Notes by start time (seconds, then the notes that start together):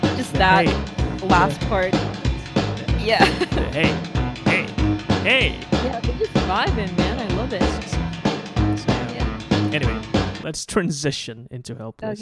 0.03 F#2, snare, ride
0.23 muted upright bass stroke, ride
0.35 E2, kick, ride
0.55 muted upright bass stroke, ride
0.66 C#2, snare, ride
0.87 muted upright bass stroke, ride
0.98 B1, kick, ride
1.18 muted upright bass stroke, ride
1.30 A1, kick, snare, ride
1.50 muted upright bass stroke, ride
1.61 B1, kick, ride
1.82 ride
1.93 G#1, snare, ride
2.14 muted upright bass stroke, snare, ride
2.25 B1, kick, ride
2.46 muted upright bass stroke, ride
2.56 G#1, snare, ride
2.77 muted upright bass stroke, ride
2.88 A1, kick, ride
3.09 muted upright bass stroke, ride
3.20 B1, snare, ride
3.41 muted upright bass stroke, ride
3.52 C#2, kick, ride
3.72 muted upright bass stroke, ride
3.83 E2, snare, ride
4.03 muted upright bass stroke, ride
4.15 B2, kick, ride
4.35 muted upright bass stroke, ride
4.46 A2, snare, ride
4.66 muted upright bass stroke, ride
4.78 G#2, kick, ride
4.98 muted upright bass stroke, ride
5.09 F#2, snare, ride
5.30 muted upright bass stroke, ride
5.41 E2, kick, ride
5.61 ride
5.72 D2, snare, ride
5.93 muted upright bass stroke, ride
6.04 C#2, kick, ride
6.24 muted upright bass stroke, ride
6.35 D2, kick, snare, ride
6.56 muted upright bass stroke, ride
6.67 E2, kick, ride
6.87 muted upright bass stroke, ride
6.98 C#2, snare, ride
7.19 muted upright bass stroke, ride
7.30 B1, kick, snare, ride
7.50 muted upright bass stroke, ride
7.61 D2, kick, snare, ride
7.81 muted upright bass stroke, ride
7.92 E2, kick, ride
8.13 muted upright bass stroke, ride
8.24 F#2, snare, ride
8.45 muted upright bass stroke, ride
8.56 G#2, kick, snare, ride
8.77 muted upright bass stroke, ride
8.88 B2, kick, snare, ride
9.08 muted upright bass stroke, ride
9.20 A2, kick, ride
9.40 muted upright bass stroke, ride
9.51 G#2, snare, ride
9.71 muted upright bass stroke, ride
9.83 A2, kick, ride
10.03 muted upright bass stroke, ride
10.14 F#2, kick, snare, ride
10.35 ride